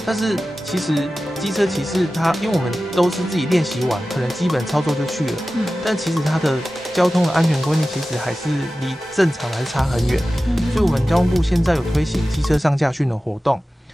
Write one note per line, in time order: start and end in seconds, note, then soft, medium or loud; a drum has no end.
0.00 0.35 A2 medium
0.00 0.35 G3 medium
0.00 0.35 A3 medium
0.00 0.35 C4 medium
0.00 0.36 C4 medium
0.00 0.35 G4 medium
0.00 0.35 B5 medium
0.00 0.36 B5 medium
0.09 0.36 A3 loud
0.09 0.36 A4 medium
0.09 0.36 B4 medium
0.09 0.36 C5 medium
0.09 0.36 G5 loud
0.18 closed hi-hat medium
0.36 0.93 D3 medium
0.36 0.94 C4 medium
0.36 0.49 D4 loud
0.36 0.95 E4 medium
0.36 0.95 G4 medium
0.36 0.49 A4 medium
0.36 0.49 C5 medium
0.36 0.57 D5 loud
0.36 0.49 E5 medium
0.36 0.49 G5 loud
0.36 snare medium
0.36 closed hi-hat medium
0.58 closed hi-hat medium
0.68 0.95 D4 medium
0.68 0.94 A4 medium
0.68 0.94 C5 medium
0.68 0.94 E5 medium
0.68 0.94 G5 medium
0.68 closed hi-hat medium
0.77 snare medium
0.77 closed hi-hat medium
0.96 1.08 D3 medium
0.96 1.08 C4 medium
0.96 1.34 D4 medium
0.96 1.09 E4 medium
0.96 1.09 G4 medium
0.96 1.34 A4 medium
0.96 1.34 C5 medium
0.96 1.16 D5 medium
0.96 1.34 E5 medium
0.96 1.34 A5 medium
0.96 closed hi-hat medium
1.16 snare medium
1.16 closed hi-hat medium
1.27 1.45 C5 medium
1.35 1.47 D3 loud
1.35 1.48 C4 medium
1.35 1.53 D4 medium
1.35 1.48 E4 medium
1.35 1.48 G4 loud
1.35 1.53 A4 medium
1.35 1.53 C5 medium
1.35 1.53 E5 medium
1.35 1.53 G5 medium
1.35 closed hi-hat medium
1.46 closed hi-hat medium
1.56 1.69 C5 medium
1.56 snare medium
1.56 closed hi-hat medium
1.66 1.93 G3 loud
1.66 1.93 G4 medium
1.66 1.93 B4 medium
1.66 1.93 F5 medium
1.66 1.93 A5 loud
1.75 3.50 G2 medium
1.75 3.50 F3 medium
1.75 1.88 B4 medium
1.75 6.61 B5 medium
1.75 closed hi-hat medium
1.93 2.50 G3 medium
1.93 2.06 G3 loud
1.93 2.51 D4 medium
1.93 2.52 F4 medium
1.93 2.06 G4 medium
1.93 2.06 B4 medium
1.93 2.52 B4 loud
1.93 2.06 F5 medium
1.93 2.06 A5 loud
1.93 snare medium
1.93 closed hi-hat medium
2.15 closed hi-hat medium
2.25 2.51 G3 medium
2.25 2.51 G4 medium
2.25 2.51 B4 medium
2.25 2.51 F5 medium
2.25 2.51 A5 medium
2.25 closed hi-hat medium
2.34 snare medium
2.34 closed hi-hat medium
2.44 2.63 B4 medium
2.53 2.90 G3 medium
2.53 2.91 G3 medium
2.53 2.91 D4 medium
2.53 2.91 F4 medium
2.53 2.91 G4 medium
2.53 2.91 B4 medium
2.53 2.91 F5 medium
2.53 2.91 B5 medium
2.53 closed hi-hat medium
2.73 2.86 G4 medium
2.73 snare medium
2.73 closed hi-hat medium
2.92 3.20 G3 loud
2.92 3.20 D4 loud
2.92 3.20 F4 loud
2.92 3.21 B4 loud
2.92 closed hi-hat medium
3.03 3.20 G3 loud
3.03 3.20 G4 medium
3.03 3.20 B4 medium
3.03 3.20 F5 medium
3.03 3.20 B5 loud
3.03 closed hi-hat medium
3.12 snare medium
3.12 closed hi-hat medium
3.22 3.33 G3 medium
3.22 3.49 G3 medium
3.22 3.34 D4 medium
3.22 3.34 F4 medium
3.22 3.49 G4 medium
3.22 3.49 B4 medium
3.22 3.34 B4 medium
3.22 3.49 F5 medium
3.22 3.49 A5 loud
3.32 closed hi-hat medium
3.50 6.62 A2 medium
3.50 6.62 G3 medium
3.50 4.07 A3 medium
3.50 3.63 A3 medium
3.50 6.62 C4 medium
3.50 4.08 G4 medium
3.50 3.63 A4 medium
3.50 3.63 B4 medium
3.50 4.09 B4 medium
3.50 3.63 C5 medium
3.50 3.71 C5 medium
3.50 3.63 G5 loud
3.50 snare medium
3.50 closed hi-hat medium
3.50 riser medium
3.54 4.09 C5 medium
3.71 snare medium
3.71 closed hi-hat medium
3.81 4.08 A3 medium
3.81 4.08 A4 medium
3.81 4.08 B4 medium
3.81 4.08 C5 medium
3.81 4.08 G5 medium
3.81 closed hi-hat medium
3.91 snare medium
3.91 closed hi-hat medium
4.10 4.22 A3 medium
4.10 4.29 A3 medium
4.10 4.22 G4 medium
4.10 4.29 A4 medium
4.10 4.29 B4 medium
4.10 4.22 B4 medium
4.10 4.29 C5 medium
4.10 4.23 C5 medium
4.10 4.29 A5 medium
4.10 snare medium
4.10 closed hi-hat medium
4.28 4.86 A3 medium
4.28 4.41 A3 medium
4.28 4.86 G4 medium
4.28 4.41 A4 medium
4.28 4.41 B4 medium
4.28 4.87 B4 medium
4.28 4.49 C5 medium
4.28 4.41 C5 medium
4.28 4.41 G5 loud
4.28 snare medium
4.28 closed hi-hat medium
4.32 4.88 C5 medium
4.50 snare medium
4.50 closed hi-hat medium
4.50 high woodblock medium
4.60 4.87 A3 medium
4.60 4.87 A4 medium
4.60 4.87 B4 medium
4.60 4.87 C5 medium
4.60 4.87 G5 medium
4.60 closed hi-hat medium
4.69 snare medium
4.69 closed hi-hat medium
4.88 5.00 A3 medium
4.88 5.07 A3 medium
4.88 5.00 G4 medium
4.88 5.07 A4 medium
4.88 5.07 B4 medium
4.88 5.01 B4 medium
4.88 5.07 C5 medium
4.88 5.01 C5 medium
4.88 5.07 A5 medium
4.88 snare medium
4.88 closed hi-hat medium
5.07 5.64 A3 medium
5.07 5.19 A3 medium
5.07 5.65 G4 medium
5.07 5.19 A4 medium
5.07 5.19 B4 medium
5.07 5.66 B4 medium
5.07 5.27 C5 medium
5.07 5.19 C5 medium
5.07 5.66 C5 medium
5.07 5.19 G5 loud
5.07 snare medium
5.07 closed hi-hat medium
5.28 snare medium
5.28 closed hi-hat medium
5.38 5.65 A3 medium
5.38 5.65 A4 medium
5.38 5.65 B4 medium
5.38 5.65 C5 medium
5.38 5.65 G5 medium
5.38 closed hi-hat medium
5.48 snare medium
5.48 closed hi-hat medium
5.66 5.79 A3 medium
5.66 5.86 A3 medium
5.66 5.79 G4 medium
5.66 5.86 A4 medium
5.66 5.86 B4 medium
5.66 5.79 B4 medium
5.66 5.85 C5 medium
5.66 5.86 C5 medium
5.66 5.80 C5 medium
5.66 5.86 A5 medium
5.66 snare medium
5.66 closed hi-hat medium
5.85 6.43 A3 medium
5.85 5.98 A3 medium
5.85 6.43 G4 medium
5.85 5.98 A4 medium
5.85 5.98 B4 medium
5.85 6.44 B4 medium
5.85 6.06 C5 loud
5.85 5.98 C5 medium
5.85 5.98 G5 loud
5.85 snare medium
5.85 closed hi-hat medium
5.89 6.45 C5 medium
6.07 snare medium
6.07 closed hi-hat medium
6.17 6.44 A3 medium
6.17 6.44 A4 medium
6.17 6.44 B4 medium
6.17 6.44 C5 medium
6.17 6.44 G5 medium
6.17 closed hi-hat medium
6.17 high woodblock medium
6.26 snare medium
6.26 closed hi-hat medium
6.45 6.57 A3 medium
6.45 6.64 A3 medium
6.45 6.57 G4 medium
6.45 6.64 A4 medium
6.45 6.64 B4 medium
6.45 6.58 B4 medium
6.45 6.64 C5 medium
6.45 6.58 C5 medium
6.45 6.64 A5 medium
6.45 snare medium
6.45 closed hi-hat medium
6.63 7.01 A3 medium
6.63 6.76 A3 loud
6.63 7.03 G4 medium
6.63 6.76 A4 medium
6.63 6.76 B4 medium
6.63 7.03 B4 medium
6.63 6.84 C5 loud
6.63 6.76 C5 medium
6.63 7.04 C5 medium
6.63 6.76 G5 loud
6.63 snare medium
6.63 closed hi-hat medium
6.76 snare medium
6.85 snare medium
6.85 closed hi-hat medium
6.95 7.03 A3 medium
6.95 7.03 A4 medium
6.95 7.03 B4 medium
6.95 7.03 C5 medium
6.95 7.03 G5 medium
6.95 snare medium
6.95 closed hi-hat medium
7.02 7.41 A3 medium
7.02 7.16 A3 loud
7.02 7.42 G4 medium
7.02 7.16 A4 medium
7.02 7.16 B4 medium
7.02 7.43 B4 medium
7.02 7.24 C5 loud
7.02 7.16 C5 medium
7.02 7.16 G5 loud
7.02 snare loud
7.02 closed hi-hat medium
7.06 7.43 C5 medium
7.15 snare medium
7.24 snare medium
7.24 closed hi-hat medium
7.34 7.42 A3 medium
7.34 7.42 A4 medium
7.34 7.42 B4 medium
7.34 7.42 C5 medium
7.34 7.42 G5 medium
7.34 snare medium
7.42 7.80 A3 medium
7.42 7.55 A3 loud
7.42 7.81 G4 medium
7.42 7.55 A4 medium
7.42 7.55 B4 medium
7.42 7.82 B4 medium
7.42 7.63 C5 loud
7.42 7.55 C5 medium
7.42 7.83 C5 medium
7.42 7.55 G5 loud
7.42 snare medium
7.42 closed hi-hat medium
7.54 snare medium
7.63 snare loud
7.63 closed hi-hat medium
7.63 high woodblock medium
7.74 7.82 A3 medium
7.74 7.82 A4 medium
7.74 7.82 B4 medium
7.74 7.82 C5 medium
7.74 7.82 G5 medium
7.74 snare medium
7.74 closed hi-hat medium
7.81 8.20 A3 medium
7.81 7.94 A3 loud
7.81 8.20 G4 medium
7.81 7.94 A4 medium
7.81 7.94 B4 medium
7.81 8.21 B4 medium
7.81 8.02 C5 loud
7.81 7.94 C5 medium
7.81 7.94 G5 loud
7.81 snare loud
7.81 closed hi-hat medium
7.85 8.22 C5 medium
7.93 snare medium
8.03 snare loud
8.03 closed hi-hat medium
8.13 8.21 A3 medium
8.13 8.21 A4 medium
8.13 8.21 B4 medium
8.13 8.21 G5 medium
8.13 snare medium
8.22 8.33 A3 loud
8.22 8.33 A4 medium
8.22 8.33 B4 medium
8.22 8.33 G5 loud
8.42 8.53 A3 loud
8.42 8.53 A4 medium
8.42 8.53 B4 medium
8.42 8.53 G5 loud
8.61 8.72 A3 loud
8.61 8.72 A4 medium
8.61 8.72 B4 medium
8.61 8.72 G5 loud
8.81 8.92 A3 loud
8.81 8.92 A4 medium
8.81 8.92 B4 medium
8.81 8.92 G5 loud
9.01 9.12 A3 loud
9.01 9.12 A4 medium
9.01 9.12 B4 medium
9.01 9.12 G5 loud
9.20 9.31 A3 loud
9.20 9.31 A4 medium
9.20 9.31 B4 medium
9.20 9.31 G5 loud
9.40 9.51 A3 loud
9.40 9.51 A4 loud
9.40 9.51 B4 medium
9.40 9.51 G5 loud
9.40 snare medium
9.53 snare medium
9.59 9.70 A3 loud
9.59 9.70 A4 medium
9.59 9.70 B4 medium
9.59 9.70 G5 loud
9.66 snare loud
9.79 12.58 A1 medium
9.79 9.90 A3 loud
9.79 9.90 A4 medium
9.79 9.90 B4 medium
9.79 9.98 C5 loud
9.79 9.90 C5 medium
9.79 9.90 G5 loud
9.79 kick loud
9.79 closed hi-hat medium
9.79 crash loud
9.79 impact medium
9.99 closed hi-hat medium
10.09 10.36 A3 medium
10.09 10.36 A4 medium
10.09 10.36 B4 medium
10.09 10.36 C5 medium
10.09 10.36 G5 medium
10.09 closed hi-hat medium
10.18 closed hi-hat medium
10.38 10.75 A3 medium
10.38 10.75 A4 medium
10.38 10.75 B4 medium
10.38 10.57 C5 medium
10.38 10.75 C5 medium
10.38 10.75 A5 medium
10.38 kick medium
10.38 closed hi-hat medium
10.58 snare loud
10.58 closed hi-hat medium
10.68 10.87 B4 medium
10.77 10.94 A3 medium
10.77 10.94 A4 medium
10.77 10.94 B4 medium
10.77 10.94 C5 medium
10.77 10.94 G5 medium
10.77 kick loud
10.77 closed hi-hat medium
10.77 high woodblock medium
10.87 closed hi-hat medium
10.97 11.10 B4 medium
10.97 closed hi-hat medium
11.07 11.34 A3 loud
11.07 11.34 A4 medium
11.07 11.34 B4 medium
11.07 11.34 C5 medium
11.07 11.34 G5 loud
11.16 11.29 A4 medium
11.16 closed hi-hat medium
11.36 11.47 A3 loud
11.36 11.47 A4 medium
11.36 11.47 B4 medium
11.36 11.47 C5 medium
11.36 11.47 G5 loud
11.36 kick loud
11.36 closed hi-hat medium
11.56 closed hi-hat medium
11.66 11.93 A3 medium
11.66 11.93 A4 medium
11.66 11.93 B4 medium
11.66 11.93 C5 medium
11.66 11.93 G5 medium
11.66 kick loud
11.66 closed hi-hat medium
11.66 high woodblock medium
11.75 closed hi-hat medium
11.85 12.04 A4 medium
11.95 12.32 A3 medium
11.95 12.32 A4 medium
11.95 12.32 B4 medium
11.95 12.32 C5 medium
11.95 12.32 A5 medium
11.95 kick loud
11.95 closed hi-hat medium
12.14 12.27 A4 medium
12.14 snare loud
12.14 closed hi-hat medium
12.34 12.51 A3 medium
12.34 12.51 A4 medium
12.34 12.51 B4 medium
12.34 12.51 C5 medium
12.34 12.51 G5 medium
12.34 kick medium
12.34 closed hi-hat medium
12.44 closed hi-hat medium
12.44 high woodblock medium
12.54 closed hi-hat medium